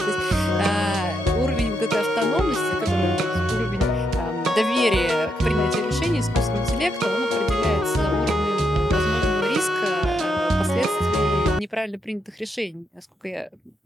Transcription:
Already playing: grand piano D#3 D#4 F#4 C#5, string section C#5 C#6
0.00 tenor saxophone F#4, closed hi-hat
0.18 muted fingered electric bass stroke
0.31 fingered electric bass F#2, tenor saxophone D#4, kick, closed hi-hat
0.47 grand piano D#3 D#4 F#4 C5
0.55 grand piano C#5
0.64 cross-stick, closed hi-hat
0.94 closed hi-hat
1.26 fingered electric bass D#2, grand piano D#3 D#4 F#4 C#5, kick, closed hi-hat
1.59 kick, closed hi-hat
1.91 tenor saxophone A#4, cross-stick, closed hi-hat
2.21 grand piano D#3 D#4 F#4 G#4, closed hi-hat
2.39 tenor saxophone G#4, kick
2.54 tenor saxophone F#4, closed hi-hat
2.72 muted fingered electric bass stroke
2.80 tenor saxophone E4
2.86 fingered electric bass F#2, tenor saxophone F4, closed hi-hat
3.02 grand piano D#3 D#4 F#4 C#5
3.18 tenor saxophone F#4, cross-stick, closed hi-hat
3.35 fingered electric bass F2
3.49 fingered electric bass A#1, closed hi-hat
3.80 fingered electric bass B1, grand piano B3 F#4 A#4 D5, string section A#4 A#5, kick, closed hi-hat
3.88 grand piano D#5
4.12 kick, closed hi-hat
4.45 tenor saxophone C#5, cross-stick, closed hi-hat
4.76 grand piano B3 F#4 A#4 D#5, closed hi-hat
4.94 tenor saxophone B4, kick
5.09 tenor saxophone A#4, closed hi-hat
5.27 muted fingered electric bass stroke
5.40 fingered electric bass D#2, tenor saxophone F#4, string section B4 B5, kick, closed hi-hat
5.57 grand piano B3 F#4 B4 D#5
5.72 cross-stick, closed hi-hat
5.91 fingered electric bass C#2
6.03 fingered electric bass A1, closed hi-hat
6.35 fingered electric bass A#1, grand piano A#3 F4 G#4 C#5, string section C#5 C#6, kick, closed hi-hat
6.55 cross-stick
6.68 kick, closed hi-hat
7.00 tenor saxophone A#4, cross-stick, closed hi-hat
7.30 grand piano A#3 F4 G#4 C#5, closed hi-hat
7.48 tenor saxophone G#4, kick
7.62 fingered electric bass D#2, grand piano D#3 D#4 F#4 C#5, string section A#4 A#5, closed hi-hat
7.82 tenor saxophone F#4
7.95 fingered electric bass C#2, tenor saxophone D#4, kick, closed hi-hat
8.11 grand piano D#3 D#4 F#4 G#4
8.27 fingered electric bass D#2, tenor saxophone G#4, cross-stick, closed hi-hat
8.58 fingered electric bass D2, closed hi-hat
8.76 kick
8.90 fingered electric bass D#2, grand piano D#3 D#4 F#4 C#5, tenor saxophone F#4, kick, crash
9.22 grand piano D#3 D#4 F#4 C#5, kick, cross-stick, closed hi-hat
9.42 tenor saxophone A#4
9.55 tenor saxophone F#4, cross-stick, closed hi-hat
9.86 closed hi-hat
10.03 tenor saxophone F4, kick
10.18 tenor saxophone D#4, string section F#4 D#5 A#5, closed hi-hat
10.36 muted fingered electric bass stroke
10.50 fingered electric bass F#2, kick, closed hi-hat
10.69 tenor saxophone C#4
10.83 tenor saxophone G#4, cross-stick, closed hi-hat
11.00 fingered electric bass F2
11.13 fingered electric bass D2, grand piano D#3 D#4 F#4 C#5, closed hi-hat
11.45 fingered electric bass D#2, grand piano D#3 D#4 F#4 C#5, tenor saxophone F#4, kick, closed hi-hat

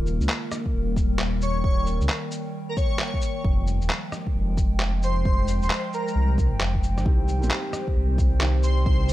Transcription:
Already playing: detuned saw bass D#1, ambient pad D#3 A#3 F4 A#4
0.06 shaker
0.20 detuned saw bass C#2, ambient pad G3, shaker
0.29 clap
0.46 ambient pad G5
0.52 cross-stick, shaker
0.66 kick
0.74 detuned saw bass D#1
0.96 kick, shaker
1.19 clap
1.42 digital synth lead C#5, shaker
1.64 detuned saw bass D#1, digital synth lead C#5, kick
1.86 shaker
2.01 detuned saw bass C#2, shaker
2.09 clap
2.31 shaker
2.69 digital synth lead A#4
2.77 digital synth lead C#5, kick, shaker
2.99 clap
3.14 kick
3.22 shaker
3.44 detuned saw bass F1, ambient pad F3, kick
3.67 shaker
3.73 ambient pad G#3
3.82 detuned saw bass D#1, shaker
3.90 clap
4.12 cross-stick, shaker
4.27 kick
4.35 detuned saw bass F1
4.57 kick, shaker
4.75 ambient pad C5
4.80 clap
5.03 digital synth lead C5, shaker
5.25 detuned saw bass F1, digital synth lead C5, kick
5.48 shaker
5.62 detuned saw bass D#1, digital synth lead C5, shaker
5.70 digital synth lead C5, clap
5.93 digital synth lead A#4, shaker
6.08 shaker
6.15 detuned saw bass C2
6.38 kick, shaker
6.52 detuned saw bass F1
6.61 clap
6.75 kick
6.83 shaker
6.97 detuned saw bass G#1, cross-stick, shaker
7.04 detuned saw bass C2, felt piano D#3 G3 C4, ambient pad D#3, kick
7.08 felt piano G4
7.13 ambient pad G3
7.28 shaker
7.39 detuned saw bass A#1, felt piano D#3 G3
7.43 felt piano C4, shaker
7.47 felt piano G4, clap
7.73 cross-stick, shaker
7.88 kick
7.96 detuned saw bass C2
8.18 kick, shaker
8.39 felt piano D#3 G3 C4, clap
8.43 felt piano G4
8.63 digital synth lead C5, shaker
8.85 detuned saw bass C2, felt piano D#3 G3 C4 G4, digital synth lead C5, kick
9.09 shaker

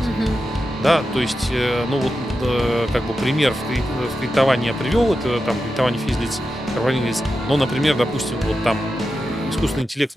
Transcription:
Already playing: fingered electric bass D1, distorted electric guitar D2 A2 D3, tonewheel organ G3 A3 D4 A4, steel-string acoustic guitar G4
0.00 steel-string acoustic guitar A3 D4
0.12 distorted electric guitar A2 D3 G3
0.26 fingered electric bass D1, steel-string acoustic guitar D3 A3 D4 G4, kick, open hi-hat
0.55 fingered electric bass D1, distorted electric guitar D2 A2 D3 G3, kick
0.83 fingered electric bass D1, distorted electric guitar D2 A2 D3 G3, steel-string acoustic guitar D3 A3 D4 G4, snare, open hi-hat
0.99 distorted electric guitar A2 D3 G3
1.14 fingered electric bass D1, distorted electric guitar D2 A2 D3 G3, steel-string acoustic guitar A3 D4 G4
1.27 distorted electric guitar A2 D3 G3
1.41 fingered electric bass D1, distorted electric guitar D2 A2 D3 G3, steel-string acoustic guitar D3 A3 D4 G4, tonewheel organ G3 A3 D4 A4, kick, open hi-hat
1.56 distorted electric guitar A2 D3 G3
1.72 fingered electric bass D1, distorted electric guitar D2 A2 D3 G3, steel-string acoustic guitar A3 D4 G4
2.01 fingered electric bass D1, distorted electric guitar D2 A2 D3 G3, steel-string acoustic guitar D3 A3 D4 G4, snare, open hi-hat
2.15 distorted electric guitar A2 D3 G3
2.30 fingered electric bass D1, muted distorted electric guitar stroke, kick
2.44 distorted electric guitar A2 D3 G3, kick
2.59 fingered electric bass D1, steel-string acoustic guitar D3 A3 D4 G4, kick, open hi-hat
2.87 fingered electric bass D1, distorted electric guitar D2 A2 D3 G3, kick
3.16 fingered electric bass D1, distorted electric guitar D2 A2 D3 G3, steel-string acoustic guitar D3 A3 D4, snare, open hi-hat
3.20 steel-string acoustic guitar G4
3.32 distorted electric guitar A2 D3 G3
3.46 fingered electric bass D1, distorted electric guitar D2 A2 D3 G3
3.60 distorted electric guitar A2 D3 G3
3.74 fingered electric bass D1, distorted electric guitar D2 A2 D3 A3 F#4, steel-string acoustic guitar D3 A3 D4 F#4, tonewheel organ F#3 A3 D4, kick, open hi-hat
4.05 fingered electric bass D1, open hi-hat
4.34 fingered electric bass D1, steel-string acoustic guitar D3 A3 D4 F#4, tonewheel organ D4, snare, open hi-hat
4.49 tonewheel organ A4
4.63 fingered electric bass A1, steel-string acoustic guitar A3 D4 F#4, tonewheel organ C5, open hi-hat
4.78 tonewheel organ D5, snare
4.92 fingered electric bass D1, steel-string acoustic guitar D3 A3 D4 F#4, tonewheel organ F#3 A3 D4 F5, kick, open hi-hat
5.20 fingered electric bass D1, distorted electric guitar D2 A2 D3 A3 F#4, steel-string acoustic guitar A3 D4 F#4, tonewheel organ D5, open hi-hat
5.36 snare
5.50 fingered electric bass D1, distorted electric guitar D2 A2 D3 A3 F#4, steel-string acoustic guitar D3 A3 D4 F#4, snare, open hi-hat
5.79 fingered electric bass D2, open hi-hat
6.08 fingered electric bass D1, distorted electric guitar D2 A2 D3 A3 F#4, steel-string acoustic guitar D3 A3 D4 F#4, tonewheel organ F#3 A3 D4, kick, open hi-hat
6.38 fingered electric bass D1, open hi-hat
6.67 fingered electric bass D1, steel-string acoustic guitar D3 A3 D4 F#4, tonewheel organ D4, snare, open hi-hat
6.85 tonewheel organ A4
6.96 fingered electric bass A1, steel-string acoustic guitar A3 D4 F#4, tonewheel organ C5, open hi-hat
7.13 tonewheel organ D5
7.25 fingered electric bass D1, steel-string acoustic guitar D3 A3 D4 F#4, tonewheel organ F5, kick, open hi-hat
7.54 fingered electric bass D1, distorted electric guitar D2 A2 D3 A3 F#4, steel-string acoustic guitar A3 D4 F#4, tonewheel organ F#5, open hi-hat
7.69 snare
7.83 fingered electric bass D1, distorted electric guitar D2 A2 D3 A3 F#4, steel-string acoustic guitar D3 A3 D4 F#4, snare, open hi-hat
8.13 fingered electric bass B1, open hi-hat
8.38 fingered electric bass A1, distorted electric guitar A2, steel-string acoustic guitar A2 E3, tonewheel organ B4, kick, open hi-hat
8.42 distorted electric guitar E3 A3 C#4 E4 A4, steel-string acoustic guitar B3 C#4 E4, tonewheel organ E4 C5
8.71 fingered electric bass A1, tonewheel organ E4 C5, open hi-hat
8.99 fingered electric bass A1, steel-string acoustic guitar A2 E3 B3 C#4 E4, tonewheel organ C#4 A4, snare, open hi-hat
9.27 fingered electric bass E2, tonewheel organ A3 B3 C#4 A4, steel-string acoustic guitar B3 C#4 E4, open hi-hat
9.57 fingered electric bass A1, steel-string acoustic guitar E3 B3 C#4 E4, tonewheel organ B3 G4, kick, open hi-hat

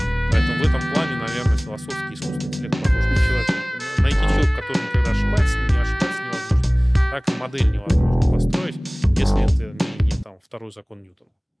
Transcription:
Already playing: muted trumpet B4
0.00 upright bass D#1, closed hi-hat
0.29 tine electric piano E2 D3 E3, closed hi-hat
0.33 tine electric piano G3 B3, muted trumpet A4, kick
0.64 muted trumpet G4, kick, closed hi-hat
0.81 closed hi-hat
0.95 snare, closed hi-hat
1.28 open hi-hat
1.46 kick
1.58 closed hi-hat
1.90 muted trumpet G4, closed hi-hat
2.20 tine electric piano E2 D3 F#3 G3 B3, closed hi-hat
2.40 closed hi-hat
2.53 closed hi-hat
2.73 snare
2.84 upright bass A1, muted trumpet C5, kick, closed hi-hat
3.16 kick, closed hi-hat
3.47 snare, closed hi-hat
3.80 muted trumpet A4, open hi-hat
3.97 upright bass G1, kick, closed hi-hat
4.11 upright bass G1, muted trumpet A4, closed hi-hat
4.30 snare
4.43 kick, closed hi-hat
4.61 muted trumpet B4
4.74 snare, closed hi-hat
4.94 kick
5.05 upright bass G#1, closed hi-hat
5.37 upright bass A1, muted trumpet A4, kick, closed hi-hat
5.69 muted trumpet G4, kick, closed hi-hat
6.00 snare, closed hi-hat
6.33 snare, open hi-hat
6.49 upright bass B1, kick, closed hi-hat
6.63 upright bass B1, closed hi-hat
6.95 muted trumpet G4, kick, closed hi-hat
7.27 snare, closed hi-hat
7.58 upright bass A1, kick, closed hi-hat
7.86 upright bass E1, tine electric piano D3 E3 F#3, closed hi-hat
7.90 tine electric piano G3 B3, kick
8.22 kick, closed hi-hat
8.53 snare, closed hi-hat
8.85 open hi-hat
9.02 upright bass G1, kick, closed hi-hat
9.16 upright bass G1, closed hi-hat
9.36 snare
9.48 kick, closed hi-hat
9.80 snare, closed hi-hat
10.00 kick
10.11 upright bass D#1, closed hi-hat

